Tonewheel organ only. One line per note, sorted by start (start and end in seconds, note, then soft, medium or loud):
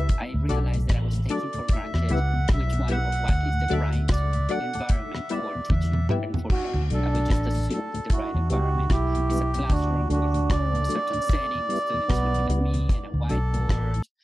0.34 0.40 D2 medium
0.34 0.40 A2 medium
0.49 0.59 F#3 medium
0.49 0.59 A3 medium
0.49 0.59 D4 medium
0.74 0.80 D2 medium
0.74 0.81 A2 medium
1.13 1.20 D2 medium
1.13 1.20 A2 medium
1.29 1.39 F#3 medium
1.29 1.39 A3 medium
1.29 1.39 D4 medium
1.54 1.60 D2 medium
1.54 1.60 A2 medium
1.94 2.01 E2 medium
1.94 2.01 B2 medium
2.09 2.19 G3 medium
2.09 2.19 B3 medium
2.09 2.19 E4 medium
2.33 2.40 E2 medium
2.33 2.40 B2 medium
2.73 2.80 E2 medium
2.73 2.80 B2 medium
2.88 2.99 G3 medium
2.88 2.99 B3 medium
2.88 2.99 E4 medium
3.53 3.60 D2 medium
3.53 3.60 A2 medium
3.69 3.79 F#3 medium
3.69 3.79 A3 medium
3.69 3.80 D4 medium
3.93 4.00 D2 medium
3.93 4.00 A2 medium
4.34 4.40 D2 medium
4.34 4.41 A2 medium
4.49 4.59 F#3 medium
4.49 4.59 A3 medium
4.49 4.59 D4 medium
4.75 4.81 D2 medium
4.75 4.81 A2 medium
5.14 5.21 E2 medium
5.14 5.21 B2 medium
5.30 5.40 G3 medium
5.30 5.40 B3 medium
5.30 5.40 E4 medium
5.55 5.61 E2 medium
5.55 5.61 B2 medium
5.94 6.01 E2 medium
5.94 6.01 B2 medium
6.10 6.19 G3 medium
6.10 6.20 B3 medium
6.10 6.20 E4 medium
6.34 6.40 E2 medium
6.34 6.40 B2 medium
6.75 6.81 D2 medium
6.75 6.81 A2 medium
6.90 7.00 F#3 medium
6.90 7.00 A3 medium
6.90 7.00 D4 medium
7.14 7.20 D2 medium
7.14 7.20 A2 medium
7.54 7.61 D2 medium
7.54 7.60 A2 medium
7.70 7.79 F#3 medium
7.70 7.80 A3 medium
7.70 7.80 D4 medium
7.94 8.00 D2 medium
7.94 8.00 A2 medium
8.34 8.41 E2 medium
8.34 8.41 B2 medium
8.50 8.60 G3 medium
8.50 8.60 B3 medium
8.50 8.60 E4 medium
8.75 8.81 E2 medium
8.75 8.81 B2 medium
9.15 9.21 E2 medium
9.15 9.21 B2 medium
9.30 9.40 G3 medium
9.30 9.40 B3 medium
9.30 9.40 E4 medium
9.55 9.61 E2 medium
9.55 9.61 B2 medium
9.94 10.00 D2 medium
9.94 10.00 A2 medium
10.09 10.19 F#3 medium
10.09 10.19 A3 medium
10.09 10.20 D4 medium
10.34 10.40 D2 medium
10.34 10.40 A2 medium
10.73 10.80 D2 medium
10.73 10.80 A2 medium
10.88 10.99 F#3 medium
10.88 10.99 A3 medium
10.88 10.99 D4 medium
11.13 11.20 D2 medium
11.13 11.20 A2 medium
11.54 11.60 E2 medium
11.54 11.60 B2 medium
11.69 11.79 G3 medium
11.69 11.79 B3 medium
11.69 11.79 E4 medium
11.94 12.00 E2 medium
11.94 12.00 B2 medium
12.34 12.40 E2 medium
12.34 12.40 B2 medium
12.50 12.59 G3 medium
12.50 12.59 B3 medium
12.50 12.60 E4 medium
12.74 12.80 E2 medium
12.74 12.80 B2 medium
13.14 13.20 D2 medium
13.14 13.20 A2 medium
13.29 13.39 F#3 medium
13.29 13.40 A3 medium
13.29 13.40 D4 medium
13.54 13.61 D2 medium
13.54 13.61 A2 medium
13.93 14.00 D2 medium
13.93 14.00 A2 medium